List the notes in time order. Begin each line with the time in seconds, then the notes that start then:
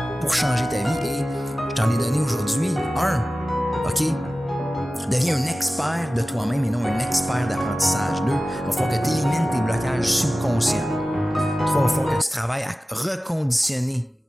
Already playing: B1 B3 D#4 B4 D#5 G#5 B5 D#6 G#6
0.09 G#3
0.24 D#4
0.38 B3 F#5 F#6
0.55 D#4
0.71 B3
0.85 C#2 F5 F6
1.03 G#3
1.19 C#4
1.34 G#3
1.51 C#4
1.58 D#5 D#6
1.67 G#3
1.82 G#2 C#5 C#6
1.98 G#3
2.13 C#4
2.30 G#3
2.46 C#4
2.61 G#3
2.76 D#2 F#4 F#5
2.94 B3
3.10 F#3
3.26 B3
3.41 F#3
3.48 B4 B5
3.57 B3
3.73 C#2 A#4 A#5
3.90 F#3
4.08 A#3 C#4
4.24 C#2
4.42 F3
4.49 G#4 G#5
4.59 B3 D4
4.75 F#2 G#4 G#5
4.94 A#3
5.12 C#4
5.29 A#3 F#4 F#5
5.47 C#4
5.66 A#3
5.84 C#3
6.01 A#3
6.18 C#4
6.34 A#3
6.52 C#4
6.70 A#3
6.84 F#1 F#2 F#4 C#5 F#5
7.10 F#3 A#3 C#4
7.34 F#1 F#2
7.57 F#3 A#3 C#4 C#5 C#6
7.82 F#1 F#2 A#4 F#5 A#5
8.07 F#3 A#3 C#4
8.31 F#1 F#2 G#4 G#5
8.55 F#3 A#3 C#4
8.77 A#0 A#1 F#4 C#5 F#5
9.02 F#3 A#3 C#4
9.24 A#0 A#1 A#4 F#5 A#5
9.49 F#3 A#3 C#4
9.73 A#0 A#1
9.97 F#3 A#3 C#4
10.21 A#0 A#1
10.44 F#3 A#3 C#4
10.66 G#1 G#2 G#4 D#5 G#5
10.90 D#3 B3 D#4
11.14 G#1 G#2
11.35 D#3 B3 D#4 D#5 D#6
11.59 G#1 G#2 B4 G#5 B5
11.84 D#3 B3 D#4
12.06 G#1 G#2 A#4 A#5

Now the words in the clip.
pour changer ta vie. Et je t'en ai donné aujourd'hui un. OK? Deviens un expert de toi-même et non un expert d'apprentissage. Deux, il va falloir que tu élimines tes blocages subconscients. Trois, il va falloir que tu travailles à reconditionner